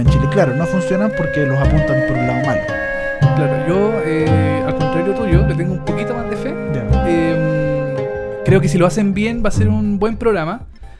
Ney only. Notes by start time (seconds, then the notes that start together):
0.06 C5
1.13 C#5
1.65 D#5
1.70 F5
1.76 D#5
2.15 F5
2.41 D#5
2.69 C#5
3.23 C5
3.74 A#4
4.27 C5
4.80 C5
5.86 G#4
6.37 A#4
6.91 C5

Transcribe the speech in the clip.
en Chile. Claro, no funcionan porque los apuntan por un lado malo. Claro, yo, eh, al contrario tuyo, le tengo un poquito más de fe. Ya. Eh, creo que si lo hacen bien va a ser un buen programa.